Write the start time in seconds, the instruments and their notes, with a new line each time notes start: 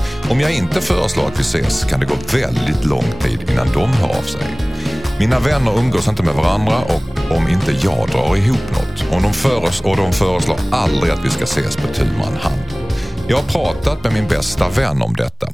Already playing: fingered electric bass G#1, tonewheel organ C4 F4 C5 D#5
0.00 saxophone section C4 F4 G#4
0.24 grand piano C4 C#4 D#4 F4, saxophone section C5, snare, clap, closed hi-hat, tambourine
0.44 fingered electric bass D#2, saxophone section A#4, clap, closed hi-hat, tambourine
0.70 grand piano C4 C#4 D#4 G4, saxophone section C4 D#4 A4, snare, closed hi-hat, tambourine
0.79 grand piano C4 C#4 D#4 G4
0.89 fingered electric bass F1, tonewheel organ F3 G#3 F#4 D#5, kick, closed hi-hat, tambourine
0.95 tonewheel organ A3
1.16 grand piano A3 D#4 F4 F#4, saxophone section F4, snare, closed hi-hat, tambourine
1.36 fingered electric bass A1, saxophone section F4, kick, clap, closed hi-hat, tambourine
1.62 grand piano A3 D#4 F4 A4, saxophone section A3 D#4 F#4, kick, snare, closed hi-hat, tambourine
1.73 grand piano A3 D#4 F4 A4
1.82 fingered electric bass C2, kick, closed hi-hat, tambourine
2.09 grand piano A3 D#4 F4 A4, snare, clap, closed hi-hat, tambourine
2.28 fingered electric bass C2, tonewheel organ D#5, clap, closed hi-hat, tambourine
2.55 grand piano A3 D#4 F4 F#4, snare, closed hi-hat, tambourine
2.65 grand piano A3 D#4 F4 F#4
2.74 fingered electric bass A#1, grand piano A#2, tonewheel organ A#3 C4 G#4 C5, kick, closed hi-hat, tambourine
2.82 tonewheel organ D4
3.01 grand piano A#3 C4 D4 G#4, snare, closed hi-hat, tambourine
3.20 fingered electric bass F2, kick, clap, closed hi-hat, tambourine
3.47 grand piano A#3 C4 D4 G#4, saxophone section A#4, kick, snare, closed hi-hat, tambourine
3.57 grand piano A#3 C4 D4 G#4
3.67 fingered electric bass F2, saxophone section C4 D4 G#4, kick, closed hi-hat, tambourine
3.93 grand piano A#3 C4 D4 F4, saxophone section C5, snare, clap, closed hi-hat, tambourine
4.13 fingered electric bass D2, saxophone section A#4, clap, closed hi-hat, tambourine
4.40 fingered electric bass D2, grand piano A#3 C4 D4 G#4, saxophone section C#4 F4 G#4, snare, closed hi-hat, tambourine
4.49 grand piano A#3 C4 D4 G#4
4.59 fingered electric bass D#2, grand piano D#3, tonewheel organ G#3 D#4 F4 C#5, kick, closed hi-hat, tambourine
4.85 grand piano C#4 D#4 F4 G#4, saxophone section F4, snare, closed hi-hat, tambourine
5.04 fingered electric bass C#2, saxophone section F4, kick, clap, closed hi-hat, tambourine
5.31 saxophone section A#3 C#4 G4, grand piano C#4 D#4 F4 G#4, kick, snare, closed hi-hat, tambourine
5.41 grand piano C#4 D#4 F4 G4
5.51 fingered electric bass A#1, kick, snare, closed hi-hat, tambourine
5.65 snare
5.78 grand piano C#4 D#4 F4 A#4, clap, closed hi-hat, tambourine
5.88 high tom
5.97 fingered electric bass C2, clap, closed hi-hat, mid tom, tambourine
6.24 fingered electric bass D2, grand piano C#4 D#4 F4 G#4, closed hi-hat, floor tom, tambourine
6.34 grand piano C#4 D#4 F4 G#4, floor tom
6.43 fingered electric bass D#2, grand piano D#3, tonewheel organ F3 C#4 F4 C5, kick, closed hi-hat, tambourine
6.50 tonewheel organ G3
6.70 grand piano C#4 F4 G4 C5, snare, closed hi-hat, tambourine
6.89 fingered electric bass C2, kick, clap, closed hi-hat, tambourine
7.16 grand piano C#4 F4 G4 C5, saxophone section G#4, kick, snare, closed hi-hat, tambourine
7.27 grand piano C#4 F4 G4 C#5
7.34 fingered electric bass A#1, saxophone section A#3 C#4 G4, kick, closed hi-hat, tambourine
7.61 grand piano C#4 F4 G4 C#5, saxophone section C5, snare, clap, closed hi-hat, tambourine
7.82 fingered electric bass A#1, saxophone section A#4, clap, closed hi-hat, tambourine
8.08 saxophone section C4 D#4 G#4, grand piano C#4 F4 G4 A#4, snare, closed hi-hat, tambourine
8.18 grand piano C#4 F4 G4 C5
8.27 fingered electric bass G#1, grand piano G#2, tonewheel organ G#3 D#4 G4 C5, kick, closed hi-hat, tambourine
8.53 grand piano D#4 G4 G#4 C5, saxophone section F4, snare, closed hi-hat, tambourine
8.73 fingered electric bass G1, saxophone section F4, kick, clap, closed hi-hat, tambourine
9.00 saxophone section C4 D#4 G4, grand piano D#4 G4 G#4 C5, kick, snare, closed hi-hat, tambourine
9.10 grand piano D#4 G4 G#4 C5
9.19 fingered electric bass D#2, kick, closed hi-hat, tambourine
9.46 grand piano D#4 G4 G#4 D#5, snare, clap, closed hi-hat, tambourine
9.66 fingered electric bass A#1, clap, closed hi-hat, tambourine
9.93 grand piano D#4 G4 G#4 C5, snare, closed hi-hat, tambourine
10.03 grand piano D#4 G4 G#4 A#4
10.12 fingered electric bass A#1, grand piano A#2, tonewheel organ D4 F4 G#4 A4, kick, closed hi-hat, tambourine
10.18 tonewheel organ A#4
10.39 grand piano D4 F4 G#4 A#4, snare, closed hi-hat, tambourine
10.58 fingered electric bass G2, kick, clap, closed hi-hat, tambourine
10.85 grand piano D4 F4 G#4 A#4, saxophone section A#4, kick, snare, closed hi-hat, tambourine
10.96 grand piano D4 F4 G#4 A#4
11.04 fingered electric bass F2, saxophone section D4 F4 G#4, kick, closed hi-hat, tambourine
11.31 grand piano D4 F4 G#4 A#4, saxophone section C5, snare, clap, closed hi-hat, tambourine
11.51 fingered electric bass D2, saxophone section A#4, clap, closed hi-hat, tambourine
11.78 fingered electric bass D2, saxophone section A#3 C#4 F4, grand piano D4 F4 G#4 C5, snare, closed hi-hat, tambourine
11.88 grand piano D4 F4 G#4 A#4
11.95 fingered electric bass D#2, grand piano D#3, tonewheel organ G3 C#4 F4 C5, kick, snare, closed hi-hat, tambourine
12.10 snare
12.23 grand piano C#4 F4 G4 C5, saxophone section G4, closed hi-hat, tambourine
12.34 snare
12.43 fingered electric bass C2, saxophone section F4, kick, clap, closed hi-hat, high tom, tambourine
12.70 saxophone section A#3 C#4 G4, grand piano C#4 F4 G4 C5, closed hi-hat, high tom, tambourine
12.80 grand piano C#4 F4 G4 A#4, mid tom
12.90 fingered electric bass A#1, kick, closed hi-hat, tambourine
13.04 mid tom
13.17 grand piano C#4 F4 G4 C5, closed hi-hat, mid tom, tambourine
13.37 fingered electric bass C#2, clap, closed hi-hat, mid tom, tambourine
13.51 floor tom
13.63 fingered electric bass G1, grand piano C#4 F4 G4 C5, closed hi-hat, floor tom, tambourine
13.73 grand piano C#4 F4 G4 A#4, floor tom
13.82 fingered electric bass G#1, grand piano G#2, tonewheel organ G#3 D#4 F4 C5, kick, closed hi-hat, tambourine
14.09 grand piano D#4 F4 G#4 C5, snare, closed hi-hat, tambourine
14.29 fingered electric bass A#1, kick, clap, closed hi-hat, tambourine
14.55 grand piano D#4 F4 G#4 C5, kick, snare, closed hi-hat, tambourine
14.67 grand piano D#4 F4 G#4 D#5
14.76 fingered electric bass C2, grand piano C3, tonewheel organ C4 E4 A#4 C#5, kick, closed hi-hat, tambourine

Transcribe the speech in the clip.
Om jag inte föreslår att vi ses kan det gå väldigt lång tid innan de hör av sig. Mina vänner umgås inte med varandra och om inte jag drar ihop något. Om de föres och de föreslår aldrig att vi ska ses på tu man hand. Jag har pratat med min bästa vän om detta.